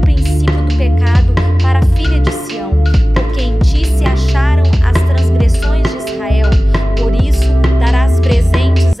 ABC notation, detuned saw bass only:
X:1
M:4/4
L:1/8
Q:"Swing 16ths" 1/4=134
K:Cmix
V:1 name="Detuned saw bass" clef=bass
D,,4 F,,4 | z C,, z2 D,, A,,,3 | C,,4 E,,4 | z A,,, z2 C,, G,,,3 |
C,,4 E,,4 |]